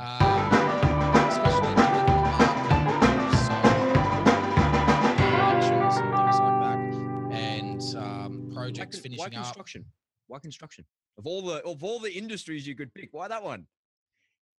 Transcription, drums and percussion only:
0, 0, Header, 1, 2, 480
1, 0, Start_track
1, 0, Key_signature, 1, "major"
1, 0, Tempo, 311203
1, 318, Time_signature, 4, 2, 24, 8
1, 7998, Tempo, 308008
1, 17942, End_track
2, 0, Start_track
2, 0, Title_t, "Drums"
2, 315, Note_on_c, 9, 36, 107
2, 318, Note_on_c, 9, 38, 34
2, 438, Note_off_c, 9, 38, 0
2, 438, Note_on_c, 9, 38, 32
2, 469, Note_off_c, 9, 36, 0
2, 559, Note_off_c, 9, 38, 0
2, 559, Note_on_c, 9, 38, 36
2, 714, Note_off_c, 9, 38, 0
2, 804, Note_on_c, 9, 38, 102
2, 804, Note_on_c, 9, 44, 81
2, 958, Note_off_c, 9, 38, 0
2, 958, Note_off_c, 9, 44, 0
2, 1046, Note_on_c, 9, 38, 38
2, 1171, Note_off_c, 9, 38, 0
2, 1171, Note_on_c, 9, 38, 33
2, 1275, Note_on_c, 9, 36, 105
2, 1287, Note_off_c, 9, 38, 0
2, 1287, Note_on_c, 9, 38, 34
2, 1429, Note_off_c, 9, 36, 0
2, 1441, Note_off_c, 9, 38, 0
2, 1533, Note_on_c, 9, 38, 36
2, 1688, Note_off_c, 9, 38, 0
2, 1762, Note_on_c, 9, 38, 112
2, 1762, Note_on_c, 9, 44, 85
2, 1916, Note_off_c, 9, 38, 0
2, 1916, Note_off_c, 9, 44, 0
2, 2008, Note_on_c, 9, 38, 36
2, 2163, Note_off_c, 9, 38, 0
2, 2239, Note_on_c, 9, 36, 108
2, 2245, Note_on_c, 9, 38, 33
2, 2393, Note_off_c, 9, 36, 0
2, 2399, Note_off_c, 9, 38, 0
2, 2497, Note_on_c, 9, 38, 37
2, 2651, Note_off_c, 9, 38, 0
2, 2733, Note_on_c, 9, 38, 120
2, 2733, Note_on_c, 9, 44, 86
2, 2887, Note_off_c, 9, 38, 0
2, 2887, Note_off_c, 9, 44, 0
2, 2973, Note_on_c, 9, 38, 37
2, 3127, Note_off_c, 9, 38, 0
2, 3201, Note_on_c, 9, 36, 104
2, 3204, Note_on_c, 9, 38, 34
2, 3355, Note_off_c, 9, 36, 0
2, 3358, Note_off_c, 9, 38, 0
2, 3450, Note_on_c, 9, 38, 36
2, 3604, Note_off_c, 9, 38, 0
2, 3693, Note_on_c, 9, 38, 113
2, 3693, Note_on_c, 9, 44, 84
2, 3847, Note_off_c, 9, 38, 0
2, 3847, Note_off_c, 9, 44, 0
2, 3941, Note_on_c, 9, 38, 37
2, 4062, Note_off_c, 9, 38, 0
2, 4062, Note_on_c, 9, 38, 34
2, 4175, Note_on_c, 9, 36, 109
2, 4193, Note_off_c, 9, 38, 0
2, 4193, Note_on_c, 9, 38, 34
2, 4329, Note_off_c, 9, 36, 0
2, 4348, Note_off_c, 9, 38, 0
2, 4434, Note_on_c, 9, 38, 40
2, 4588, Note_off_c, 9, 38, 0
2, 4652, Note_on_c, 9, 38, 116
2, 4652, Note_on_c, 9, 44, 83
2, 4806, Note_off_c, 9, 38, 0
2, 4806, Note_off_c, 9, 44, 0
2, 4911, Note_on_c, 9, 38, 39
2, 5022, Note_off_c, 9, 38, 0
2, 5022, Note_on_c, 9, 38, 32
2, 5135, Note_on_c, 9, 36, 118
2, 5141, Note_off_c, 9, 38, 0
2, 5141, Note_on_c, 9, 38, 37
2, 5289, Note_off_c, 9, 36, 0
2, 5295, Note_off_c, 9, 38, 0
2, 5389, Note_on_c, 9, 38, 35
2, 5543, Note_off_c, 9, 38, 0
2, 5615, Note_on_c, 9, 38, 111
2, 5615, Note_on_c, 9, 44, 90
2, 5769, Note_off_c, 9, 38, 0
2, 5769, Note_off_c, 9, 44, 0
2, 5858, Note_on_c, 9, 38, 35
2, 5975, Note_off_c, 9, 38, 0
2, 5975, Note_on_c, 9, 38, 34
2, 6088, Note_off_c, 9, 38, 0
2, 6088, Note_on_c, 9, 38, 33
2, 6089, Note_on_c, 9, 36, 113
2, 6210, Note_off_c, 9, 38, 0
2, 6210, Note_on_c, 9, 38, 32
2, 6243, Note_off_c, 9, 36, 0
2, 6327, Note_off_c, 9, 38, 0
2, 6327, Note_on_c, 9, 38, 36
2, 6481, Note_off_c, 9, 38, 0
2, 6567, Note_on_c, 9, 38, 113
2, 6567, Note_on_c, 9, 44, 87
2, 6721, Note_off_c, 9, 38, 0
2, 6721, Note_off_c, 9, 44, 0
2, 6812, Note_on_c, 9, 38, 38
2, 6933, Note_off_c, 9, 38, 0
2, 6933, Note_on_c, 9, 38, 33
2, 7047, Note_on_c, 9, 36, 119
2, 7056, Note_off_c, 9, 38, 0
2, 7056, Note_on_c, 9, 38, 65
2, 7201, Note_off_c, 9, 36, 0
2, 7210, Note_off_c, 9, 38, 0
2, 7291, Note_on_c, 9, 38, 65
2, 7445, Note_off_c, 9, 38, 0
2, 7519, Note_on_c, 9, 38, 91
2, 7519, Note_on_c, 9, 44, 87
2, 7673, Note_off_c, 9, 38, 0
2, 7673, Note_off_c, 9, 44, 0
2, 7758, Note_on_c, 9, 38, 89
2, 7913, Note_off_c, 9, 38, 0
2, 7985, Note_on_c, 9, 49, 83
2, 7993, Note_on_c, 9, 36, 102
2, 8141, Note_off_c, 9, 49, 0
2, 8149, Note_off_c, 9, 36, 0
2, 17942, End_track
0, 0, End_of_file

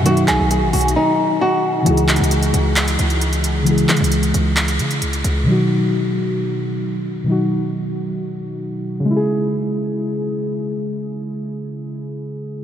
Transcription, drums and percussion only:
0, 0, Header, 1, 2, 480
1, 0, Start_track
1, 0, Key_signature, 4, "minor"
1, 0, Tempo, 451128
1, 60, Time_signature, 4, 2, 24, 8
1, 13439, End_track
2, 0, Start_track
2, 0, Title_t, "Drums"
2, 60, Note_on_c, 9, 42, 77
2, 166, Note_off_c, 9, 42, 0
2, 180, Note_on_c, 9, 42, 54
2, 287, Note_off_c, 9, 42, 0
2, 300, Note_on_c, 9, 39, 94
2, 300, Note_on_c, 9, 42, 76
2, 406, Note_off_c, 9, 39, 0
2, 406, Note_off_c, 9, 42, 0
2, 540, Note_on_c, 9, 42, 93
2, 646, Note_off_c, 9, 42, 0
2, 780, Note_on_c, 9, 42, 45
2, 780, Note_on_c, 9, 46, 83
2, 860, Note_off_c, 9, 42, 0
2, 860, Note_on_c, 9, 42, 61
2, 886, Note_off_c, 9, 46, 0
2, 940, Note_off_c, 9, 42, 0
2, 940, Note_on_c, 9, 42, 76
2, 1046, Note_off_c, 9, 42, 0
2, 1981, Note_on_c, 9, 42, 79
2, 2087, Note_off_c, 9, 42, 0
2, 2100, Note_on_c, 9, 42, 55
2, 2207, Note_off_c, 9, 42, 0
2, 2220, Note_on_c, 9, 39, 95
2, 2220, Note_on_c, 9, 42, 45
2, 2300, Note_off_c, 9, 42, 0
2, 2300, Note_on_c, 9, 42, 60
2, 2326, Note_off_c, 9, 39, 0
2, 2380, Note_off_c, 9, 42, 0
2, 2380, Note_on_c, 9, 42, 74
2, 2460, Note_off_c, 9, 42, 0
2, 2460, Note_on_c, 9, 42, 89
2, 2566, Note_off_c, 9, 42, 0
2, 2580, Note_on_c, 9, 42, 63
2, 2687, Note_off_c, 9, 42, 0
2, 2701, Note_on_c, 9, 42, 80
2, 2807, Note_off_c, 9, 42, 0
2, 2940, Note_on_c, 9, 42, 81
2, 2941, Note_on_c, 9, 39, 106
2, 3047, Note_off_c, 9, 39, 0
2, 3047, Note_off_c, 9, 42, 0
2, 3060, Note_on_c, 9, 42, 67
2, 3167, Note_off_c, 9, 42, 0
2, 3180, Note_on_c, 9, 42, 64
2, 3286, Note_off_c, 9, 42, 0
2, 3300, Note_on_c, 9, 42, 52
2, 3406, Note_off_c, 9, 42, 0
2, 3420, Note_on_c, 9, 42, 79
2, 3526, Note_off_c, 9, 42, 0
2, 3540, Note_on_c, 9, 42, 58
2, 3646, Note_off_c, 9, 42, 0
2, 3659, Note_on_c, 9, 42, 85
2, 3766, Note_off_c, 9, 42, 0
2, 3899, Note_on_c, 9, 42, 77
2, 4006, Note_off_c, 9, 42, 0
2, 4019, Note_on_c, 9, 42, 53
2, 4126, Note_off_c, 9, 42, 0
2, 4139, Note_on_c, 9, 39, 92
2, 4139, Note_on_c, 9, 42, 44
2, 4219, Note_off_c, 9, 42, 0
2, 4219, Note_on_c, 9, 42, 57
2, 4245, Note_off_c, 9, 39, 0
2, 4299, Note_off_c, 9, 42, 0
2, 4299, Note_on_c, 9, 42, 73
2, 4380, Note_off_c, 9, 42, 0
2, 4380, Note_on_c, 9, 42, 90
2, 4486, Note_off_c, 9, 42, 0
2, 4500, Note_on_c, 9, 42, 61
2, 4606, Note_off_c, 9, 42, 0
2, 4620, Note_on_c, 9, 42, 80
2, 4726, Note_off_c, 9, 42, 0
2, 4860, Note_on_c, 9, 39, 104
2, 4860, Note_on_c, 9, 42, 80
2, 4966, Note_off_c, 9, 42, 0
2, 4967, Note_off_c, 9, 39, 0
2, 4980, Note_on_c, 9, 42, 65
2, 5086, Note_off_c, 9, 42, 0
2, 5100, Note_on_c, 9, 42, 64
2, 5206, Note_off_c, 9, 42, 0
2, 5220, Note_on_c, 9, 42, 51
2, 5326, Note_off_c, 9, 42, 0
2, 5340, Note_on_c, 9, 42, 81
2, 5446, Note_off_c, 9, 42, 0
2, 5460, Note_on_c, 9, 42, 58
2, 5566, Note_off_c, 9, 42, 0
2, 5580, Note_on_c, 9, 42, 85
2, 5686, Note_off_c, 9, 42, 0
2, 13439, End_track
0, 0, End_of_file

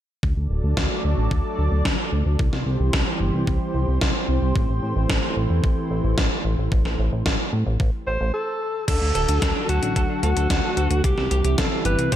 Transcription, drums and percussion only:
0, 0, Header, 1, 2, 480
1, 0, Start_track
1, 0, Tempo, 540541
1, 206, Time_signature, 4, 2, 24, 8
1, 10796, End_track
2, 0, Start_track
2, 0, Title_t, "Drums"
2, 205, Note_on_c, 9, 36, 108
2, 294, Note_off_c, 9, 36, 0
2, 684, Note_on_c, 9, 38, 106
2, 685, Note_on_c, 9, 36, 107
2, 773, Note_off_c, 9, 38, 0
2, 774, Note_off_c, 9, 36, 0
2, 1165, Note_on_c, 9, 36, 103
2, 1254, Note_off_c, 9, 36, 0
2, 1645, Note_on_c, 9, 36, 108
2, 1645, Note_on_c, 9, 38, 109
2, 1734, Note_off_c, 9, 36, 0
2, 1734, Note_off_c, 9, 38, 0
2, 2125, Note_on_c, 9, 36, 112
2, 2214, Note_off_c, 9, 36, 0
2, 2245, Note_on_c, 9, 38, 35
2, 2334, Note_off_c, 9, 38, 0
2, 2604, Note_on_c, 9, 38, 111
2, 2605, Note_on_c, 9, 36, 114
2, 2693, Note_off_c, 9, 36, 0
2, 2693, Note_off_c, 9, 38, 0
2, 3085, Note_on_c, 9, 36, 107
2, 3174, Note_off_c, 9, 36, 0
2, 3565, Note_on_c, 9, 36, 114
2, 3565, Note_on_c, 9, 38, 109
2, 3653, Note_off_c, 9, 38, 0
2, 3654, Note_off_c, 9, 36, 0
2, 4045, Note_on_c, 9, 36, 117
2, 4134, Note_off_c, 9, 36, 0
2, 4525, Note_on_c, 9, 36, 116
2, 4525, Note_on_c, 9, 38, 113
2, 4614, Note_off_c, 9, 36, 0
2, 4614, Note_off_c, 9, 38, 0
2, 5005, Note_on_c, 9, 36, 112
2, 5094, Note_off_c, 9, 36, 0
2, 5485, Note_on_c, 9, 36, 119
2, 5485, Note_on_c, 9, 38, 113
2, 5574, Note_off_c, 9, 36, 0
2, 5574, Note_off_c, 9, 38, 0
2, 5965, Note_on_c, 9, 36, 112
2, 6054, Note_off_c, 9, 36, 0
2, 6085, Note_on_c, 9, 38, 36
2, 6174, Note_off_c, 9, 38, 0
2, 6445, Note_on_c, 9, 36, 115
2, 6445, Note_on_c, 9, 38, 113
2, 6534, Note_off_c, 9, 36, 0
2, 6534, Note_off_c, 9, 38, 0
2, 6925, Note_on_c, 9, 36, 109
2, 7014, Note_off_c, 9, 36, 0
2, 7885, Note_on_c, 9, 36, 110
2, 7886, Note_on_c, 9, 42, 93
2, 7886, Note_on_c, 9, 49, 92
2, 7974, Note_off_c, 9, 36, 0
2, 7975, Note_off_c, 9, 42, 0
2, 7975, Note_off_c, 9, 49, 0
2, 8126, Note_on_c, 9, 42, 65
2, 8215, Note_off_c, 9, 42, 0
2, 8246, Note_on_c, 9, 42, 69
2, 8335, Note_off_c, 9, 42, 0
2, 8365, Note_on_c, 9, 36, 119
2, 8366, Note_on_c, 9, 38, 110
2, 8366, Note_on_c, 9, 42, 92
2, 8454, Note_off_c, 9, 36, 0
2, 8455, Note_off_c, 9, 38, 0
2, 8455, Note_off_c, 9, 42, 0
2, 8606, Note_on_c, 9, 42, 64
2, 8695, Note_off_c, 9, 42, 0
2, 8725, Note_on_c, 9, 42, 66
2, 8814, Note_off_c, 9, 42, 0
2, 8845, Note_on_c, 9, 36, 108
2, 8846, Note_on_c, 9, 42, 86
2, 8934, Note_off_c, 9, 36, 0
2, 8934, Note_off_c, 9, 42, 0
2, 9085, Note_on_c, 9, 42, 65
2, 9174, Note_off_c, 9, 42, 0
2, 9205, Note_on_c, 9, 42, 66
2, 9294, Note_off_c, 9, 42, 0
2, 9325, Note_on_c, 9, 36, 113
2, 9325, Note_on_c, 9, 38, 111
2, 9325, Note_on_c, 9, 42, 91
2, 9414, Note_off_c, 9, 36, 0
2, 9414, Note_off_c, 9, 38, 0
2, 9414, Note_off_c, 9, 42, 0
2, 9565, Note_on_c, 9, 42, 69
2, 9653, Note_off_c, 9, 42, 0
2, 9684, Note_on_c, 9, 42, 71
2, 9773, Note_off_c, 9, 42, 0
2, 9804, Note_on_c, 9, 42, 95
2, 9805, Note_on_c, 9, 36, 121
2, 9893, Note_off_c, 9, 42, 0
2, 9894, Note_off_c, 9, 36, 0
2, 9924, Note_on_c, 9, 38, 36
2, 10013, Note_off_c, 9, 38, 0
2, 10044, Note_on_c, 9, 42, 68
2, 10133, Note_off_c, 9, 42, 0
2, 10163, Note_on_c, 9, 42, 70
2, 10252, Note_off_c, 9, 42, 0
2, 10283, Note_on_c, 9, 38, 117
2, 10283, Note_on_c, 9, 42, 88
2, 10285, Note_on_c, 9, 36, 116
2, 10372, Note_off_c, 9, 38, 0
2, 10372, Note_off_c, 9, 42, 0
2, 10374, Note_off_c, 9, 36, 0
2, 10523, Note_on_c, 9, 42, 67
2, 10612, Note_off_c, 9, 42, 0
2, 10644, Note_on_c, 9, 42, 65
2, 10733, Note_off_c, 9, 42, 0
2, 10763, Note_on_c, 9, 42, 90
2, 10765, Note_on_c, 9, 36, 119
2, 10796, Note_off_c, 9, 36, 0
2, 10796, Note_off_c, 9, 42, 0
2, 10796, End_track
0, 0, End_of_file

